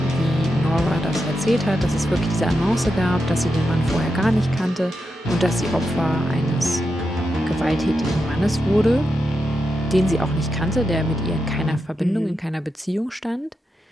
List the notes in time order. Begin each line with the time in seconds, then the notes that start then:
Already playing: F1 F2 C3 F3
0.10 ride
0.44 ride
0.77 G1 G2 D3 G3, kick, ride
1.13 snare, ride
1.48 ride
1.81 D1 D2 A2 D3, kick, ride
2.15 A1 A2 E3 A3, kick, ride
2.50 F1 F2 C3 F3, kick, ride
2.70 snare
2.85 D#1 D#2 A#2 D#3, kick, ride
3.20 ride
3.54 ride
3.88 F1 F2 C3 F3, kick, snare, ride
4.22 F1 F2 C3, ride
4.57 ride
4.92 ride
5.25 A#1 A#2 F3 A#3, snare
5.46 snare
5.61 F1 F2 C3 F3, snare
5.80 snare
5.96 high tom
6.13 high tom
6.31 high tom
6.48 mid tom
6.64 F2 F3 C4 F4, mid tom
6.82 mid tom
6.99 mid tom
7.17 mid tom
7.34 D#2 D#3 A#3 D#4, mid tom
7.52 floor tom
7.70 floor tom
7.87 floor tom
8.02 D1 D2 A2 D3, floor tom, splash
8.07 snare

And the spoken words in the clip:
wie Nora das erzählt hat, dass es wirklich diese Annonce gab, dass sie den Mann vorher gar nicht kannte und dass sie Opfer eines gewalttätigen Mannes wurde, den sie auch nicht kannte, der mit ihr in keiner Verbindung, mhm. in keiner Beziehung stand